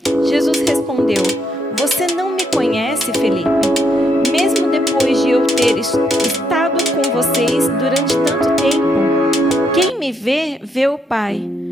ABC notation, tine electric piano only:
X:1
M:4/4
L:1/16
Q:"Swing 16ths" 1/4=97
K:C#m
V:1 name="Tine electric piano"
[CEGB]4 [CEGB] z [CEGB] [CEGB] z8 | [CEGB] z3 [CEGB] z [CEGe] [CEGc]8- [CEGc] | [CEGB]4 [CEGB] z [CEGB] [CEGB] z8 | [CEGB] z3 [CEGB] z [CEGe] [CEGc]6 [CEGB] z2 |]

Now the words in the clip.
Jesus respondeu: Você não me conhece, Felipe? Mesmo depois de eu ter estado com vocês durante tanto tempo? Quem me vê, vê o Pai.